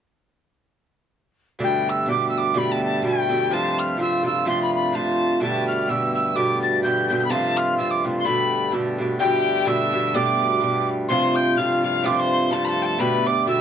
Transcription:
1.59 G2 B2 D3 G3 A3 G4
1.63 G5
1.89 E6
2.06 B2 D3 A3 G4 D6
2.29 E6
2.37 D6
2.54 B2 D3 A3 G4 B5
2.71 A5
2.84 A5
3.02 B2 D3 A3 G4 G5
3.29 B2 D3 A3 G4
3.50 C3 F3 A3 F4 A5
3.79 F6
3.97 C3 F3 A3 F4 E6
4.23 C3 F3 A3 F4 E6
4.45 C3 F3 A3 F4 C6
4.62 B5
4.74 B5
4.92 C3 F3 A3 F4 A5
5.40 G2 B2 D3 G3 A3 G4 A5
5.67 F6
5.87 B2 D3 A3 G4 E6
6.14 E6
6.35 B2 D3 A3 G4 D6
6.61 A6
6.83 B2 D3 A3 G4 G6
7.08 B2 D3 A3 G6
7.12 G4 G6
7.18 G6
7.24 B5
7.29 C3 F3 A3 F4 A5
7.57 F6
7.77 C3 F3 A3 F4 E6
7.90 D6
8.04 C3 F3 A3 F4
8.19 C6
8.24 B2 D3 A3 G4 B5
8.71 B2 D3 A3 G4
8.98 B2 D3 A3 G4
9.19 G2 B2 D3 G3 A3 G4 G5
9.65 B2 D3 A3 G4 E5 E6
9.92 B2 D3 A3 G4
10.14 B2 D3 A3 G4 D5 D6
10.61 B2 D3 A3 G4
11.08 C3 F3 A3 F4 C5 C6
11.35 G5 G6
11.57 C3 F3 A3 F4 F5 F6
11.82 C3 F3 A3 F4 F5 F6
12.03 C3 F3 A3 F4 D5 D6
12.15 C5 C6
12.31 C6
12.50 C3 F3 A3 F4 A4 A5
12.64 A4 B5
12.68 A5
12.82 G5 A5
12.99 G2 B2 D3 G3 A3 G4 B4 B5
13.26 D5 D6
13.46 B2 D3 A3 G4 E5 E6

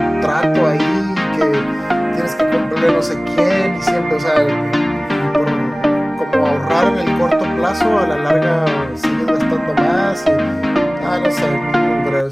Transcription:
Already playing: D#2 D#3 G3 A#3 D#4 F4 G4 A#4 F5 G5
0.43 D#3 D#4 D#5
0.55 D#3 G3 A#3 D#4 G4
0.79 D#3 G3 A#3 D#4 G4
0.92 A#1
1.16 G#1 D#3 G#3 A#3 C4 D#4 G#4 D#5
1.41 D#4 D#5
1.53 G#1 D#3 G#3 A#3 C4 D#4
1.78 G#1
1.90 D#3 G#3 A#3 C4 D4 F4 F5
2.39 G#1 D#4 D#5
2.52 D#3 G#3 A#3 C4 D#4
2.76 D#3 G#3 A#3 C4 D#4
2.88 A#1 D3 F3 A#3 D4 F4 A#4 D5 F5
3.13 A#1
3.38 D4 D5
3.50 A#1 D3 F3 A#3 D4 G4
3.75 A#1
3.87 D3 F3 A#3 D4 F4 F5
4.36 A#2 D4 D5
4.48 D3 F3 A#3 D4 F4
4.73 D3 F3 A#3 D4 F4
4.85 D2
5.10 G1 D3 G3 A#3 D4 G4 G5
5.35 D4 D5
5.47 G1 D3 G3 A#3 D4 G4
5.71 G1
5.84 D3 G3 A#3 D4 G4 D5
6.33 G2 C4 C5
6.45 D3 G3 A#3 D4 G4
6.70 D3 G3 A#3 D4 G4
6.82 D2 A#3 A#4
7.06 D#2 D#3 G3 A#3 D#4 G4
7.31 D#4 D#5
7.43 D#2 D#3 G3 A#3 D#4 G4
7.68 D#2
7.80 D#3 G3 A#3 D#4 F4 G4 F5
8.30 D#3 D#4 D#5
8.42 D#3 G3 A#3 D#4 G4
8.66 D#3 G3 A#3 D#4 G4
8.79 D#2
9.03 G#1 D#3 G#3 A#3 C4 D#4 G#4 A#4 D#5
9.28 D#4 D#5
9.40 G#1 D#3 G#3 A#3 C4 D#4
9.65 G#1
9.77 D#3 G#3 A#3 C4 D4 F4 F5
10.26 F2 D#4 D#5
10.38 D#3 G#3 A#3 C4 D#4
10.63 D#3 G#3 A#3 C4 D#4
10.75 A#1 D3 F3 A#3 D4 F4 D5 F5
11.00 A#1
11.25 D4 D5
11.37 A#1 D3 F3 A#3 D4 F4
11.62 A#1
11.74 D3 F3 A#3 D4 F4 F5

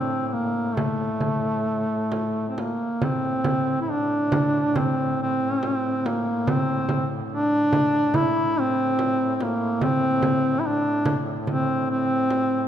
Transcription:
Already playing: A2 C4
0.28 C4
0.33 A#3
0.75 A3, frame drum
1.20 frame drum
2.12 frame drum
2.48 C4
2.58 A#3, frame drum
3.02 A2 C4, frame drum
3.44 frame drum
3.81 E4
3.91 D4
4.32 frame drum
4.76 C4, frame drum
5.22 C4
5.63 frame drum
6.06 A#3, frame drum
6.47 C4, frame drum
6.89 frame drum
7.32 D4
7.73 frame drum
8.14 E4, frame drum
8.60 C4
8.99 frame drum
9.36 C4
9.40 A#3, frame drum
9.81 C4, frame drum
10.22 frame drum
10.60 E4
10.66 D4
11.05 frame drum
11.47 C4, frame drum
11.91 C4
12.30 frame drum

